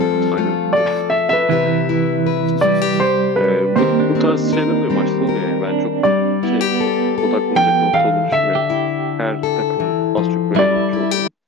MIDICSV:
0, 0, Header, 1, 4, 480
1, 0, Start_track
1, 0, Tempo, 754717
1, 952, Time_signature, 3, 2, 24, 8
1, 7174, End_track
2, 0, Start_track
2, 0, Title_t, "Grand piano"
2, 0, Program_c, 0, 0
2, 0, Note_on_c, 0, 69, 51
2, 0, Note_on_c, 0, 77, 67
2, 458, Note_off_c, 0, 69, 0
2, 463, Note_on_c, 0, 74, 64
2, 500, Note_off_c, 0, 77, 0
2, 698, Note_on_c, 0, 76, 60
2, 714, Note_off_c, 0, 74, 0
2, 812, Note_off_c, 0, 76, 0
2, 822, Note_on_c, 0, 76, 74
2, 846, Note_on_c, 0, 71, 46
2, 1650, Note_off_c, 0, 71, 0
2, 1662, Note_on_c, 0, 74, 63
2, 1689, Note_off_c, 0, 76, 0
2, 1906, Note_on_c, 0, 72, 60
2, 1912, Note_off_c, 0, 74, 0
2, 2137, Note_on_c, 0, 71, 54
2, 2154, Note_off_c, 0, 72, 0
2, 2388, Note_on_c, 0, 72, 51
2, 2389, Note_off_c, 0, 71, 0
2, 2405, Note_on_c, 0, 67, 41
2, 3329, Note_off_c, 0, 72, 0
2, 3337, Note_off_c, 0, 67, 0
2, 3838, Note_on_c, 0, 74, 58
2, 4810, Note_on_c, 0, 79, 77
2, 4835, Note_off_c, 0, 74, 0
2, 5049, Note_on_c, 0, 77, 70
2, 5056, Note_off_c, 0, 79, 0
2, 5294, Note_on_c, 0, 76, 65
2, 5295, Note_off_c, 0, 77, 0
2, 5982, Note_off_c, 0, 76, 0
2, 6734, Note_on_c, 0, 74, 65
2, 7174, Note_off_c, 0, 74, 0
2, 7174, End_track
3, 0, Start_track
3, 0, Title_t, "Steel-string acoustic guitar"
3, 0, Program_c, 1, 25
3, 0, Note_on_c, 1, 53, 53
3, 0, Note_on_c, 1, 60, 45
3, 0, Note_on_c, 1, 65, 43
3, 3, Note_on_c, 1, 69, 51
3, 233, Note_off_c, 1, 65, 0
3, 238, Note_on_c, 1, 57, 45
3, 241, Note_on_c, 1, 65, 40
3, 476, Note_off_c, 1, 69, 0
3, 487, Note_on_c, 1, 69, 49
3, 920, Note_off_c, 1, 53, 0
3, 924, Note_off_c, 1, 57, 0
3, 924, Note_off_c, 1, 65, 0
3, 958, Note_off_c, 1, 69, 0
3, 958, Note_on_c, 1, 48, 56
3, 959, Note_off_c, 1, 60, 0
3, 961, Note_on_c, 1, 64, 43
3, 964, Note_on_c, 1, 67, 44
3, 970, Note_on_c, 1, 71, 50
3, 1196, Note_off_c, 1, 64, 0
3, 1204, Note_on_c, 1, 64, 45
3, 1433, Note_off_c, 1, 71, 0
3, 1440, Note_on_c, 1, 71, 52
3, 1666, Note_off_c, 1, 64, 0
3, 1673, Note_off_c, 1, 67, 0
3, 1673, Note_on_c, 1, 55, 46
3, 1675, Note_on_c, 1, 64, 45
3, 1791, Note_off_c, 1, 64, 0
3, 1791, Note_on_c, 1, 67, 37
3, 1913, Note_off_c, 1, 71, 0
3, 2361, Note_off_c, 1, 48, 0
3, 2388, Note_off_c, 1, 67, 0
3, 2393, Note_on_c, 1, 51, 53
3, 2398, Note_on_c, 1, 60, 42
3, 2403, Note_on_c, 1, 67, 44
3, 2407, Note_on_c, 1, 70, 46
3, 2632, Note_off_c, 1, 60, 0
3, 2641, Note_on_c, 1, 60, 41
3, 2872, Note_off_c, 1, 70, 0
3, 2879, Note_on_c, 1, 70, 53
3, 3107, Note_off_c, 1, 55, 0
3, 3113, Note_off_c, 1, 67, 0
3, 3115, Note_on_c, 1, 55, 42
3, 3120, Note_on_c, 1, 67, 41
3, 3355, Note_off_c, 1, 70, 0
3, 3362, Note_on_c, 1, 70, 47
3, 3815, Note_off_c, 1, 51, 0
3, 3816, Note_off_c, 1, 70, 0
3, 3817, Note_off_c, 1, 67, 0
3, 3838, Note_off_c, 1, 55, 0
3, 3845, Note_on_c, 1, 55, 54
3, 3848, Note_off_c, 1, 60, 0
3, 4089, Note_on_c, 1, 64, 43
3, 4202, Note_off_c, 1, 64, 0
3, 4202, Note_on_c, 1, 67, 36
3, 4327, Note_on_c, 1, 69, 52
3, 4562, Note_off_c, 1, 69, 0
3, 4564, Note_on_c, 1, 69, 46
3, 4804, Note_on_c, 1, 53, 49
3, 5042, Note_off_c, 1, 53, 0
3, 5045, Note_on_c, 1, 52, 51
3, 5285, Note_off_c, 1, 52, 0
3, 5286, Note_off_c, 1, 67, 0
3, 5289, Note_off_c, 1, 55, 0
3, 5289, Note_on_c, 1, 50, 59
3, 5532, Note_on_c, 1, 64, 44
3, 5997, Note_off_c, 1, 69, 0
3, 5999, Note_on_c, 1, 69, 54
3, 6229, Note_off_c, 1, 50, 0
3, 6232, Note_on_c, 1, 52, 54
3, 6467, Note_off_c, 1, 52, 0
3, 6469, Note_on_c, 1, 53, 53
3, 6694, Note_off_c, 1, 64, 0
3, 6709, Note_on_c, 1, 55, 60
3, 6714, Note_off_c, 1, 53, 0
3, 6952, Note_on_c, 1, 64, 49
3, 7068, Note_off_c, 1, 64, 0
3, 7068, Note_on_c, 1, 67, 40
3, 7174, Note_off_c, 1, 55, 0
3, 7174, Note_off_c, 1, 67, 0
3, 7174, Note_off_c, 1, 69, 0
3, 7174, End_track
4, 0, Start_track
4, 0, Title_t, "Clean electric guitar"
4, 0, Program_c, 2, 27
4, 0, Note_on_c, 2, 55, 36
4, 0, Note_on_c, 2, 60, 51
4, 234, Note_off_c, 2, 60, 0
4, 471, Note_off_c, 2, 55, 0
4, 952, Note_on_c, 2, 52, 57
4, 1673, Note_on_c, 2, 55, 39
4, 1906, Note_off_c, 2, 52, 0
4, 2391, Note_on_c, 2, 58, 41
4, 2542, Note_on_c, 2, 62, 40
4, 2603, Note_off_c, 2, 55, 0
4, 2692, Note_on_c, 2, 63, 37
4, 3117, Note_on_c, 2, 60, 54
4, 3354, Note_off_c, 2, 58, 0
4, 3492, Note_off_c, 2, 62, 0
4, 3603, Note_off_c, 2, 63, 0
4, 3605, Note_on_c, 2, 62, 47
4, 4061, Note_off_c, 2, 60, 0
4, 4061, Note_off_c, 2, 62, 0
4, 4089, Note_on_c, 2, 59, 48
4, 5048, Note_off_c, 2, 59, 0
4, 5439, Note_on_c, 2, 67, 42
4, 6376, Note_off_c, 2, 67, 0
4, 6718, Note_on_c, 2, 64, 55
4, 7174, Note_off_c, 2, 64, 0
4, 7174, End_track
0, 0, End_of_file